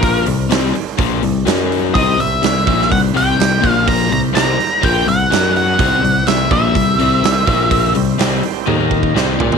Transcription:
Already playing: A#1 A#2 F3 A#3 A#4
0.02 kick, open hi-hat
0.26 C2 C3 G3, open hi-hat
0.50 C2 C3 G3 C4, snare, open hi-hat
0.75 muted overdriven electric guitar stroke, open hi-hat
0.98 A#1 A#2 F3 A#3, kick, open hi-hat
1.22 C2 C3 G3, open hi-hat
1.45 F#2 F#3 C#4 F#4, snare, open hi-hat
1.72 open hi-hat
1.94 C2 C3 G3 C4 E4 G4 C5 D#5 E5, kick, open hi-hat
2.18 C2 C3 G3 E5, open hi-hat
2.42 C2 C3 G3, snare, open hi-hat
2.67 A#1 A#2 F3 A#3, kick, open hi-hat
2.82 snare
2.90 C2 C3 G3 F#5, kick, open hi-hat
3.14 C2 C3 G3 C4 G5, open hi-hat
3.38 C2 C3 G3, snare, open hi-hat
3.61 A#1 A#2 F3 A#3 F4 A#4 F5, kick, open hi-hat
3.71 F5
3.88 A#5, kick, open hi-hat
4.09 C2 C3 G3 E4 G4 C5 E5 A#5, open hi-hat
4.33 C2 C3 G3 C4 A#5, snare, open hi-hat
4.58 muted overdriven electric guitar stroke, muted picked electric bass stroke, open hi-hat
4.81 A#1 A#2 F3 A#3 G5, kick, open hi-hat
5.06 C2 C3 G3 F#5, open hi-hat
5.30 F#2 F#3 C#4 F#4 C#5 F#5, snare, open hi-hat
5.56 F#5, open hi-hat
5.78 C2 C3 G3 C4 F4 G#4 C#5 F5, kick, open hi-hat
5.97 E4 G4 C5 E5
6.02 C2 C3 G3, open hi-hat
6.27 C2 C3 G3 E5, snare, open hi-hat
6.51 A#1 A#2 F3 A#3 E5, kick, open hi-hat
6.75 C2 C3 G3, kick, open hi-hat
6.99 C2 C3 G3 C4, open hi-hat
7.23 C2 C3 G3, snare, open hi-hat
7.46 A#1 A#2 F3 A#3 F4 A#4, kick, open hi-hat
7.71 kick, open hi-hat
7.94 C2 C3 G3 C4 E4 G4 C5, open hi-hat
8.19 C2 C3 G3 C4, snare, open hi-hat
8.43 muted overdriven electric guitar stroke, open hi-hat
8.67 D#2 D#3 A#3 D#4 A#4 D#5, high tom
8.91 kick
9.03 kick
9.15 C2 C3 G3 C4 E4 G4 C5, snare
9.39 A#2 A#3 F4 A#4, floor tom
9.52 floor tom

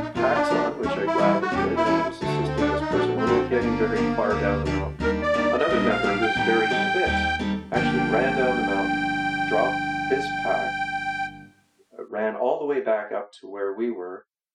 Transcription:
0.01 D#4
0.15 F1 C3 F3 A#3 F4 A#4
0.35 D4
0.50 C3 F3 A#3 F4 A#4
0.83 A1 E3 G3 C#4 E4 A4
1.06 E4
1.18 E3 G3 C#4 E4 A4
1.41 F#4
1.51 E1 E3 G3 C#4 E4 A4
1.55 G4
1.76 E4
1.86 E3 G3 C#4 E4 A4
2.21 D2 D3 A3 C4 F#4 A4
2.25 A3
2.46 C4
2.57 D3 A3 C4 D4 F#4 A4
2.80 D#4
2.91 A#1 D3 A3 C4 F#4 A4
2.95 D4
3.16 C4
3.26 A1 D3 A3 C4 F#4 A4
3.51 A#3
3.61 G1 D3 F3 A#3 D4 G4
3.96 D3 F3 A#3 D4 G4
4.30 D2 D3 F3 A#3 D4 G4
4.65 D3 F3 A#3 D4 G4
4.99 D#2 D#3 G3 A#3 D4 G4 A#4
5.22 D5
5.34 D#3 G3 A#3 D4 G4
5.58 D#5
5.68 A#1 D#3 G3 A#3 D4 G4
5.89 F5
6.03 D#3 G3 A#3 D4 G4
6.22 G5
6.35 A1 D#3 G3 C4 G4 A4
6.70 D#3 G3 C4 G4 A4
7.05 D#2 D#3 G3 C4 G4 A4
7.39 D#3 G3 C4 G4 A4
7.73 G1 G2 D3 F3 G5
7.77 A#3 D4 G4

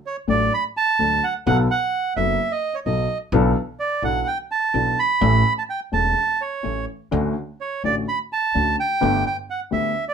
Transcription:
0.06 C#5
0.27 A1 A2 F#3 A3 D4 A4 D5
0.54 B5
0.77 A5
0.99 D2 D3 F#3 A3 D4 A4
1.24 F#5
1.46 B1 B2 F#3 B3 D#4 A4 F#5
1.71 F#5
2.16 F#1 F#2 F#3 B3 D#4 A4 E5
2.52 D#5
2.74 C#5
2.86 B1 B2 F#3 B3 D#4 A4 D#5
3.32 B1 B2 E3 B3 D4 A4
3.79 D5
4.02 B1 B2 E3 B3 D4 A4 F#5
4.27 G5
4.51 A5
4.74 B1 B2 E3 B3 D4 A4
4.99 B5
5.21 A1 A2 E3 A3 C#4 A4
5.58 A5
5.70 G5
5.92 E1 E2 E3 A3 C#4 A4 A5
6.41 C#5
6.63 A1 A2 E3 A3 C#4 A4
7.11 D2 D3 A3 C#4 F#4
7.61 C#5
7.84 A1 A2 D3 A3 C#4 F#4 D5
8.08 B5
8.33 A5
8.54 D2 D3 A3 C#4 F#4
8.80 G5
9.01 G1 G2 D3 A3 B3 G4
9.26 G5
9.50 F#5
9.71 D2 D3 A3 B3 G4 E5
10.08 D5

